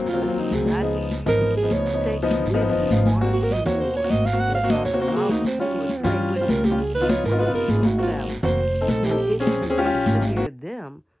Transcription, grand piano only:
0.14 F#3 A#3 C4
0.22 F#3 A#3 C4
0.29 F#3 A#3 C4
0.82 F3 B3 D#4
1.26 F3 B3 D#4
1.63 F3 B3 D#4
1.94 F3 B3 D#4
2.23 F3 B3 D#4
2.54 F3 B3 D#4
2.61 F3 B3 D#4
2.69 F3 B3 D#4
2.78 D#5
2.92 F5
3.07 G#5
3.21 A#3 C4 F#4
3.66 A#3 C4 F#4
4.04 A#3 C4 F#4
4.33 A#3 C4 F#4
4.63 A#3 C4 F#4
4.93 A#3 C4 F#4
5.01 A#3 C4 F#4
5.08 A#3 C4 F#4
5.59 G3 C#4 F4
6.03 G3 C#4 F4
6.40 G3 C#4 F4
6.71 G3 C#4 F4
7.01 B3 D#4 F4
7.31 B3 D#4 F4
7.38 B3 D#4 F4
7.46 B3 D#4 F4
7.98 A#3 C4 F#4
8.43 A#3 C4 F#4
8.81 C4 D#4 A4
9.10 C4 D#4 A4
9.40 C4 C#4 G#4
9.70 C4 C#4 G#4
9.78 C#4 F4 G4
9.85 C#4 F4 G4
10.36 A#3 C4 F#4

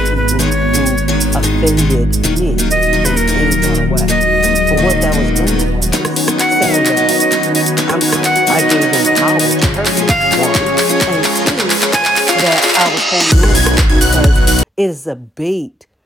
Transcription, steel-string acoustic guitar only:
0.39 D#3 G#3 B3 D#4
0.73 D#3 G#3 B3 D#4
1.08 D#3 G#3 B3 D#4
1.43 D#3 G#3 B3 D#4
1.77 D#3 G#3 B3 D#4
2.23 D#3 F#3 A#3 D#4
2.58 D#3 F#3 A#3 D#4
2.93 D#3 F#3 A#3 D#4
3.27 D#3 F#3 A#3 D#4
3.62 D#3 F#3 A#3 D#4
4.08 D#3 F#3 A#3 D#4
4.43 D#3 F#3 A#3 D#4
4.77 D#3 F#3 A#3 D#4
5.12 D#3 F#3 A#3 D#4
5.47 D#3 F#3 A#3 D#4
5.93 F#3 B3 C#4 D#4
6.27 F#3 B3 C#4 D#4
6.62 F#3 B3 C#4 D#4
6.97 F#3 B3 C#4 D#4
7.31 F#3 B3 C#4 D#4
7.77 F#3 B3 C#4 D#4
8.12 F#3 B3 C#4 D#4
8.47 F#3 B3 C#4 D#4
8.81 F#3 B3 C#4 D#4
9.16 F#3 B3 C#4 D#4
9.62 F3 G#3 C#4 F4
9.97 F3 G#3 C#4 F4
10.31 F3 G#3 C#4 F4
10.54 F3 G#3 C#4 F4
10.89 F3 G#3 C#4 F4
11.23 F3 G#3 C#4 F4
11.47 F3 G#3 C#4 F4
11.81 F3 G#3 C#4 F4
11.93 F3 G#3 C#4 F4
12.27 F3 G#3 C#4 F4
12.39 F3 G#3 C#4
12.62 F3 G#3 C#4 F4

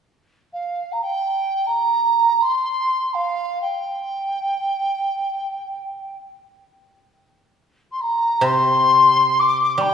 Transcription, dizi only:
0.53 F5
0.92 A#5
1.02 G5
1.66 A#5
2.41 C6
3.14 F5
3.61 G5
7.91 C6
8.01 A#5
8.44 C6
9.39 D6
9.81 G5

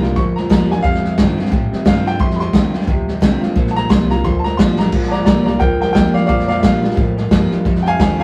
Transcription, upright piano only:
Already playing: A#5
0.16 C#6
0.36 A#5
0.51 A#5
0.72 G#5
0.83 F5
1.87 F5
2.07 G5
2.20 C6
2.36 B5
2.40 C6
3.71 A5
3.76 A#5
3.90 C6
4.11 A#5
4.25 C6
4.39 A5
4.44 A#5
4.57 C6
4.79 A#5
5.08 D5 A5
5.12 A#5
5.25 D5 A#5
5.44 D5 A#5
5.59 A#4 G5
5.81 A#4 G5
5.93 A#4 G5
6.14 D5 F5
6.27 D5 F5
6.48 D5 F5
6.59 E5
6.64 F5
7.83 G5
7.87 F5 G#5
8.00 F5 G#5
8.20 F5

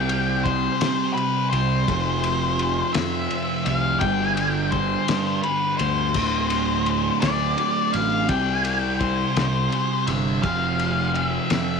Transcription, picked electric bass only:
Already playing: C2
0.82 C3
1.53 C2
1.89 F1
2.96 F2
3.67 C2
4.01 G1
5.09 G2
5.81 D2
6.15 D1
7.23 D2
7.95 A1
8.29 C2
9.36 C2
10.08 G1
10.44 F1
11.51 F2

